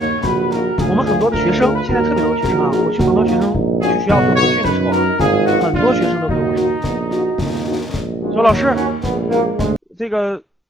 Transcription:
Already playing: tuba D#2, euphonium D#4, trumpet section C#5, flute section C#6
0.22 tuba A#1, euphonium F#4, trumpet section B4, flute section B5, concert bass drum, snare
0.50 french horn section A#3 D#4 F#4, trumpet section A#4, flute section A#5, snare
0.78 tuba D2, euphonium F4, trumpet section G#4, flute section G#5, concert bass drum, snare
1.04 french horn section A#3 F4 G#4, trumpet section G#4, flute section G#5, snare
1.20 snare
1.32 tuba D2, euphonium F4, trumpet section A#4, flute section A#5, concert bass drum
1.61 french horn section A#3 F4 G#4, snare
1.75 trumpet section B4, flute section B5
1.87 tuba D#2, euphonium F#4, trumpet section A#4, flute section A#5, concert bass drum
2.16 french horn section A#3 D#4 F#4, euphonium D#4, snare
2.43 tuba A#1, euphonium F#4, concert bass drum, snare
2.71 french horn section A#3 D#4 F#4, euphonium G#4, snare
2.97 tuba D#2, euphonium F#4, concert bass drum, snare
3.26 french horn section A#3 D#4 F#4, euphonium F4, snare
3.40 snare
3.53 tuba A#1, euphonium D#4, concert bass drum
3.81 french horn section A#3 D#4 F#4, euphonium C#4, trumpet section G#4, flute section G#5, snare
4.08 tuba B1, euphonium D#4, trumpet section F#4, flute section F#5, concert bass drum, crash
4.35 french horn section B3 D#4 F#4, trumpet section C#5, flute section C#6, snare
4.63 tuba F#2, trumpet section B4, flute section B5, concert bass drum, snare
4.91 french horn section B3 D#4 F#4, trumpet section A#4, flute section A#5, snare
5.19 tuba G#1, euphonium F4, trumpet section G#4, flute section G#5, concert bass drum, snare
5.46 french horn section B3 D#4 F4, trumpet section F#4, flute section F#5, snare
5.60 snare
5.73 tuba A#1, euphonium D4, trumpet section F4, flute section F5, concert bass drum
6.01 french horn section A#3 D4 F4, snare
6.28 tuba D#2, trumpet section D#4, euphonium F#4, flute section D#5, concert bass drum
6.56 french horn section A#3 D#4 F#4, snare
6.84 tuba A#1, euphonium B3, concert bass drum, snare
7.11 french horn section A#3 D#4 F#4, euphonium F#4, snare
7.38 tuba D#2, euphonium F4, concert bass drum, snare
7.66 french horn section A#3 D#4 F#4, euphonium D#4
7.94 tuba A#1, euphonium C#4, concert bass drum, snare
8.21 trombone section G#3, french horn section A#3 D#4 F#4, euphonium C#4
8.48 tuba D#2, trombone section F#3, concert bass drum, crash
8.75 trombone section C#4, french horn section D#4 F#4 A#4, trumpet section F#5, snare
9.02 tuba A#1, euphonium G#3, trombone section B3, concert bass drum, snare
9.28 trombone section A#3, french horn section D#4 F#4 A#4, trumpet section F#5, snare
9.58 tuba D2, trombone section G#3, concert bass drum, snare

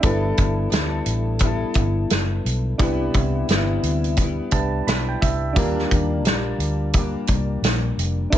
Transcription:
0.01 fingered electric bass G1, steel-string acoustic guitar G3 B3, synth keys D4 E4 A4, kick, closed hi-hat
0.05 steel-string acoustic guitar E4 A4, synth keys B4
0.38 fingered electric bass G1, kick, closed hi-hat
0.70 fingered electric bass D2, steel-string acoustic guitar G3 B3 E4 A4, snare, closed hi-hat
1.06 fingered electric bass A1, closed hi-hat
1.39 steel-string acoustic guitar G3 B3, kick, closed hi-hat
1.44 steel-string acoustic guitar E4 A4
1.74 fingered electric bass G1, kick, closed hi-hat
2.10 fingered electric bass F#1, snare, closed hi-hat
2.45 fingered electric bass B1, closed hi-hat
2.78 fingered electric bass C2, steel-string acoustic guitar C3 G3 B3 E4, synth keys D4 E4 G4, kick, closed hi-hat
2.84 synth keys B4
3.14 fingered electric bass C2, kick, closed hi-hat
3.48 fingered electric bass G1, steel-string acoustic guitar C3 G3 B3 E4, snare, closed hi-hat
3.83 fingered electric bass D2, closed hi-hat
4.04 closed hi-hat
4.17 steel-string acoustic guitar G3, kick, closed hi-hat
4.21 steel-string acoustic guitar B3 E4
4.51 fingered electric bass C2, synth keys D4 E4 G4 B4 A5, kick, closed hi-hat
4.87 fingered electric bass B1, synth keys B5, snare, closed hi-hat
5.09 synth keys G5
5.22 fingered electric bass C2, synth keys E5, kick, closed hi-hat
5.53 fingered electric bass D#2, steel-string acoustic guitar D#3 G3 A#3, synth keys D4 F4 G4, kick, closed hi-hat
5.58 steel-string acoustic guitar D4, synth keys A#4
5.79 snare
5.91 fingered electric bass D#2, kick, closed hi-hat
6.24 fingered electric bass A#1, steel-string acoustic guitar G3 A#3 D4, snare, closed hi-hat
6.58 fingered electric bass D2, closed hi-hat
6.93 steel-string acoustic guitar G3 A#3, kick, closed hi-hat
6.98 steel-string acoustic guitar D4
7.27 fingered electric bass C2, kick, closed hi-hat
7.62 fingered electric bass A#1, snare, closed hi-hat
7.97 fingered electric bass F1, closed hi-hat
8.30 fingered electric bass G1, steel-string acoustic guitar G2 E3, synth keys D4 E4 A4, kick, closed hi-hat

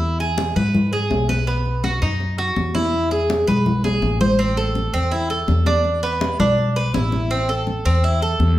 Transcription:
Already playing: upright bass E2, cuban tres E4
0.02 high conga
0.20 cuban tres G#4, high conga
0.38 high conga
0.56 upright bass G#2, cuban tres B4, high conga, low conga
0.74 high conga, low conga
0.93 cuban tres G#4, high conga
1.10 upright bass B1, high conga
1.29 cuban tres B4, high conga
1.47 cuban tres B3, high conga
1.66 high conga
1.84 cuban tres F#4, high conga
2.02 upright bass F#2, cuban tres D#4
2.20 high conga
2.38 cuban tres F#4, high conga
2.56 upright bass E2, high conga
2.75 cuban tres E4, high conga
2.94 high conga
3.11 cuban tres G#4, high conga
3.30 high conga
3.47 upright bass B1, cuban tres B4, high conga, low conga
3.66 high conga, low conga
3.84 cuban tres G#4, high conga
4.02 upright bass A1, high conga
4.21 cuban tres C5, low conga
4.39 cuban tres C4, high conga
4.57 cuban tres A4, high conga
4.75 high conga
4.93 upright bass E2, cuban tres C4
5.11 cuban tres E4, high conga
5.30 cuban tres A4, high conga
5.48 upright bass E2, high conga
5.66 cuban tres D4, high conga
5.84 high conga
6.03 cuban tres B3, high conga
6.21 high conga
6.39 upright bass B1, cuban tres D4, high conga, low conga
6.58 high conga
6.76 cuban tres B4, high conga
6.94 upright bass A1, cuban tres E4, high conga
7.12 high conga
7.30 cuban tres C4, high conga
7.49 cuban tres A4, high conga
7.67 high conga
7.85 upright bass E2, cuban tres C4
8.04 cuban tres E4, high conga
8.22 cuban tres A4, high conga
8.39 upright bass E2, high conga

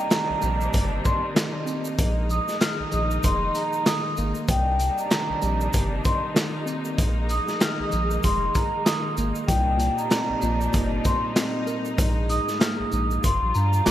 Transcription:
Already playing: tine electric piano C2, string section C3 G3 A#3 D4 D#4, vibraphone A#5
0.10 tine electric piano D#3, snare, clap, closed hi-hat, shaker
0.30 sub bass A#1
0.42 sub bass A#1, tine electric piano C2, shaker
0.61 shaker
0.73 sub bass G1, tine electric piano C2, kick, closed hi-hat, shaker
1.05 vibraphone C6, kick, shaker
1.35 tine electric piano D#3, snare, clap, closed hi-hat, shaker
1.66 tine electric piano C4, shaker
1.85 shaker
1.97 tine electric piano A#1, sub bass A#1, string section G#3 D#4, kick, closed hi-hat, shaker
2.29 tine electric piano A#1, vibraphone D#6, shaker
2.48 snare, shaker
2.61 tine electric piano D#3, vibraphone F6, snare, clap, closed hi-hat, shaker
2.78 sub bass A#1, vibraphone D#6
2.90 tine electric piano A#1, sub bass A#1, vibraphone D#6, shaker
3.11 shaker
3.21 sub bass F1, tine electric piano A#1, vibraphone C6, kick, closed hi-hat, shaker
3.55 vibraphone A#5, closed hi-hat, shaker
3.73 shaker
3.86 tine electric piano D#3, vibraphone D#6, snare, clap, closed hi-hat, shaker
4.17 sub bass G#1, tine electric piano A#3, shaker
4.35 shaker
4.48 tine electric piano C2, sub bass C2, string section C3 G3 A#3 D4 D#4, vibraphone G5, kick, closed hi-hat, shaker
4.79 tine electric piano C2, closed hi-hat, shaker
4.98 vibraphone A#5, shaker
5.10 tine electric piano D#3, snare, clap, closed hi-hat, shaker
5.30 sub bass A#1
5.42 sub bass A#1, tine electric piano C2, shaker
5.61 shaker
5.73 sub bass G1, tine electric piano C2, kick, closed hi-hat, shaker
6.04 vibraphone C6, kick, closed hi-hat, shaker
6.35 tine electric piano D#3, snare, clap, closed hi-hat, shaker
6.66 tine electric piano C4, shaker
6.85 shaker
6.97 tine electric piano A#1, sub bass A#1, string section G#3, kick, closed hi-hat, shaker
7.29 tine electric piano A#1, vibraphone D#6, closed hi-hat, shaker
7.48 snare, shaker
7.60 tine electric piano D#3, vibraphone F6, snare, clap, closed hi-hat, shaker
7.80 sub bass A#1, vibraphone D#6
7.89 tine electric piano A#1, sub bass A#1, vibraphone D#6, shaker
8.11 shaker
8.21 sub bass F1, tine electric piano A#1, vibraphone C6, kick, closed hi-hat, shaker
8.55 vibraphone A#5, kick, closed hi-hat, shaker
8.85 tine electric piano D#3, vibraphone D#6, snare, clap, closed hi-hat, shaker
9.17 sub bass G#1, tine electric piano A#3, shaker
9.35 shaker
9.47 sub bass C2, tine electric piano A#2, string section C3 G3 D4 D#4, vibraphone G5, kick, closed hi-hat, shaker
9.77 tine electric piano A#2, closed hi-hat, shaker
9.98 vibraphone A#5, shaker
10.10 tine electric piano C4, snare, clap, closed hi-hat, shaker
10.29 sub bass A#1
10.42 sub bass A#1, tine electric piano A#2, shaker
10.61 shaker
10.72 sub bass G1, tine electric piano A#2, kick, closed hi-hat, shaker
11.05 vibraphone C6, kick, closed hi-hat, shaker
11.36 tine electric piano C4, snare, clap, closed hi-hat, shaker
11.67 tine electric piano A#4, shaker
11.85 shaker
11.97 sub bass A#1, tine electric piano G#2, string section G#3, kick, closed hi-hat, shaker
12.29 tine electric piano G#2, vibraphone D#6, closed hi-hat, shaker
12.48 snare, shaker
12.59 tine electric piano A#3, vibraphone F6, snare, clap, closed hi-hat, shaker
12.78 sub bass A#1, vibraphone D#6
12.92 sub bass A#1, tine electric piano G#2, vibraphone D#6, shaker
13.11 shaker
13.23 sub bass G1, tine electric piano G2, string section G3 F4, vibraphone C6, kick, closed hi-hat, shaker
13.42 sub bass A#1
13.54 sub bass G2, vibraphone A#5, shaker
13.73 shaker
13.85 sub bass G1, tine electric piano A#3, vibraphone D6, snare, clap, closed hi-hat, shaker

